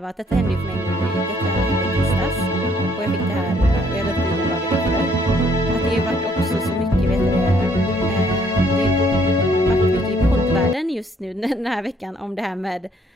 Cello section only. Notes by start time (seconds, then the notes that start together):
0.32 F#2
0.45 F#2
0.73 F#2
0.86 F#2
1.00 F#2
1.13 F#2
1.41 F#2
1.55 F#2
1.69 F#2
1.83 F#2
1.96 F#2
2.10 F#2
2.38 F#2
2.51 F#2
2.65 F#2
2.79 F#2
3.07 F#2
3.20 F#2
3.34 F#2
3.47 F#2
3.61 E2
3.75 E2
4.03 E2
4.16 E2
4.30 E2
4.44 E2
4.71 E2
4.86 E2
4.99 E2
5.13 E2
5.26 E2
5.40 E2
5.68 E2
5.82 E2
5.96 E2
6.09 E2
6.36 E2
6.51 E2
6.64 E2
6.77 E2
6.90 F#2
7.04 F#2
7.18 F#2
7.32 F#2
7.46 F#2
7.59 F#2
7.73 F#2
7.87 F#2
8.00 F#2
8.15 F#2
8.28 F#2
8.56 F#2
8.69 F#2
8.83 F#2
8.97 F#2
9.10 F#2
9.24 F#2
9.38 F#2
9.52 F#2
9.66 F#2
9.80 F#2
9.94 F#2
10.20 E2
10.35 E2
10.49 E2
10.62 E2